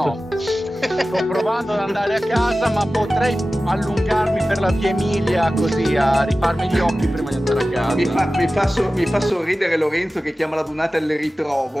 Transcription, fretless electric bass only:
X:1
M:4/4
L:1/16
Q:"Swing 16ths" 1/4=103
K:F#dor
V:1 name="Fretless electric bass" clef=bass
z16 | z2 F,,,3 F,,,3 C,,3 F,,,3 F,,,2- | F,,, z F,,,3 F,,,3 C,,3 F,,,3 B,,,2- | B,,, z B,,,3 B,,,3 F,,,3 B,,,3 B,,,2 |]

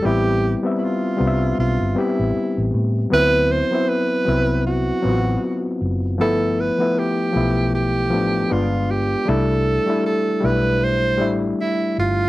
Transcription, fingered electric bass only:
X:1
M:4/4
L:1/16
Q:"Swing 16ths" 1/4=78
K:C
V:1 name="Fingered electric bass" clef=bass
A,,,3 z3 C,,2 B,,, G,,, z A,,, z A,,, A,,2 | D,,3 z3 C,,4 A,,,2 z2 ^F,,,2 | G,,,3 z3 B,,,4 A,,,2 G,,,4 | C,,3 z3 B,,,4 A,,,2 z2 G,,,2 |]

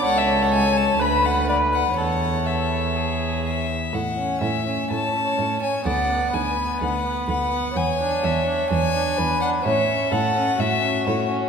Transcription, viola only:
X:1
M:4/4
L:1/8
Q:1/4=126
K:A
V:1 name="Viola"
c4 B2 B2 | c6- c z | z C2 C2 C2 C | B, B,2 B,2 B,2 B, |
z D2 D2 D2 D | C C2 C2 C2 C |]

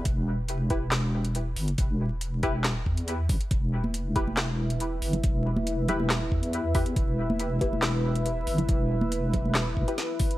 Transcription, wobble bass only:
X:1
M:4/4
L:1/16
Q:1/4=139
K:Em
V:1 name="Wobble bass" clef=bass
E,,,6 E,,,8 G,,,2 | E,,,6 E,,,4 E,,4 A,,, z | E,,,6 E,,,8 G,,,2 | E,,,6 E,,,4 E,,6 |
E,,,6 E,,,8 G,,,2 | E,,,6 E,,,4 E,,, z4 z |]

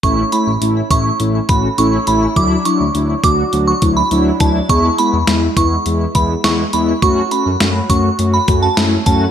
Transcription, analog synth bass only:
X:1
M:4/4
L:1/16
Q:1/4=103
K:A
V:1 name="Analog synth bass" clef=bass
A,,,2 z A,,, A,,,2 A,,,2 A,,,2 A,,,2 A,,,2 A,,,2 | D,,2 z D,, D,,2 D,,2 D,,2 D,,2 D,,2 D,,2 | E,,2 z E,, E,,2 E,,2 E,,2 E,,2 E,,2 E,,2 | F,,2 z F,, F,,2 F,,2 F,,2 F,,2 F,,2 F,,2 |]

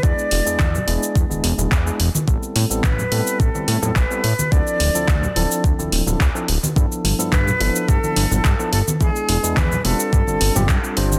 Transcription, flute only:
X:1
M:4/4
L:1/8
Q:1/4=107
K:Am
V:1 name="Flute"
d4 z4 | z2 B2 A2 B2 | d4 z4 | z2 B2 A3 A |
^G2 B A4 z |]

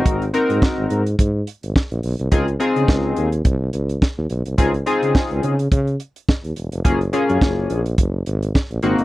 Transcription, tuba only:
X:1
M:4/4
L:1/16
Q:"Swing 16ths" 1/4=106
K:Db
V:1 name="Tuba" clef=bass
A,,,2 z A,, z A,,, A,,2 A,,2 z A,,, z B,,, _C,, =C,, | D,,2 z D, D,,2 E,,2 C,,2 D,,2 z E,, _C,, =C,, | D,,2 z D, z D,, D,2 D,2 z3 E,, _F,,, =F,,, | G,,,2 z G,, G,,,2 B,,,2 G,,,2 A,,,2 z B,,, A,,, =G,,, |]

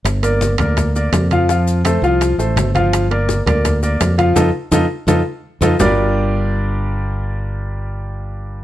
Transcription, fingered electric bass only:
X:1
M:4/4
L:1/8
Q:1/4=167
K:Gm
V:1 name="Fingered electric bass" clef=bass
G,,,3 D,,3 F,,2- | F,,3 C,,2 A,,, G,,,2- | G,,,3 D,,3 F,,2 | F,, z F,, z F,, z2 F,, |
G,,,8- | G,,,8 |]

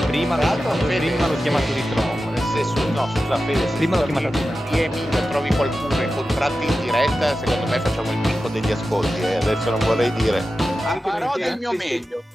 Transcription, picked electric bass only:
X:1
M:4/4
L:1/8
Q:1/4=153
K:A
V:1 name="Picked electric bass" clef=bass
B,,, B,,, B,,, B,,, B,,, B,,, B,,, B,,, | A,,, A,,, z A,,, A,,, A,,, A,,,2 | A,,, A,,, A,,,2 F,, A,,, =G,,, ^G,,, | G,,, G,,, G,,, G,,, G,,, G,,, G,,,2 |
G,,, G,,, G,,,2 F,, G,,, G,,, G,,, | A,,, A,,, A,,, A,,, A,,, A,,, A,,,2 | A,,, A,,, A,,,2 F,, A,,, =G,,, ^G,,, |]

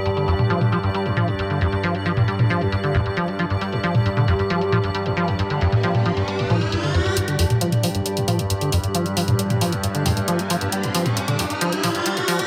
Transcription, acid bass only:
X:1
M:4/4
L:1/16
Q:1/4=135
K:Cdor
V:1 name="Acid bass" clef=bass
G,, D, F,, G,, F, G, F, G,, G, G,, F, F,, G,, D, F,, G,, | F, G, F, G,, G, G,, F, F,, G,, D, F,, G,, F, G, F, G,, | G, G,, F, F,, G,, D, F,, G,, F, G, F, G,, G, G,, F, F,, | G,, D, F,, G,, F, G, F, G,, G, G,, F, F,, G,, D, F,, G,, |
G,, D, F,, G,, F, G, F, G,, G, G,, F, F,, G,, D, F,, G,, | F, G, F, G,, G, G,, F, F,, G,, D, F,, G,, F, G, F, G,, | G, G,, F, F,, G,, D, F,, G,, F, G, F, G,, G, G,, F, F,, |]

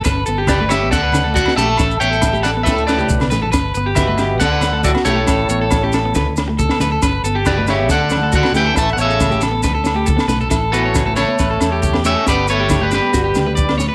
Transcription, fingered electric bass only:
X:1
M:4/4
L:1/8
Q:1/4=138
K:Amix
V:1 name="Fingered electric bass" clef=bass
G,,, G,,,3 D,,3 _B,,, | A,,, A,,,3 D,,2 B,,, A,,, | G,,, G,,,3 D,,3 B,,, | A,,, A,,,3 D,,3 D,, |
G,,, G,,,3 D,,3 D,, | A,,, A,,,3 D,,3 B,,, | A,,,4 A,,, E,,3 | G,,,4 G,,, D,,3 |]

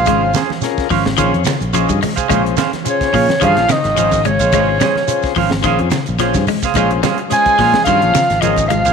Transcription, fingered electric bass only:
X:1
M:4/4
L:1/16
Q:"Swing 16ths" 1/4=108
K:Bbdor
V:1 name="Fingered electric bass" clef=bass
A,,,2 z4 A,,,2 B,,, F,, z B,,,2 G,, z2 | B,,,2 z4 B,, z G,, B,,, z A,,, A,,,3 B,,, | A,,,2 z4 A,,,2 B,,, F,, z B,,,2 G,, z2 | B,,,2 z4 B,, z G,, B,,, z A,,, A,,,3 B,,, |]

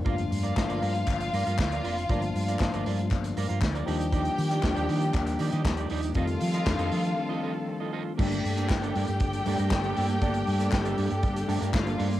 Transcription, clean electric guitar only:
X:1
M:4/4
L:1/16
Q:1/4=118
K:Gm
V:1 name="Clean electric guitar"
[FBd] z2 [FBd] z [FBd] [FBd] z3 [FBd] [FBf] z [FBd] [FBd] z | [FBd] z2 [FBd] z [FBd] [FBd] z3 [FBd] [FBf] z [FBd] [EGd] z | [EGd] z2 [EGd] z [EGd] [EGd] z3 [EGd] [EGe] z [EGd] [EGd] z | [FAe] z2 [FAe] z [FAe] [FAe] z2 [FAe] [FAe] z2 [FAe] [FAe] z |
[B,DA] z2 [B,DA] z [B,DA] [B,DA] z3 [B,DA] [B,DB] z [B,DA] [B,DA] z | [B,DA] z2 [B,DA] z [B,DA] [B,DA] z3 [B,DA] [B,DB] z [B,DA] [B,DA] z |]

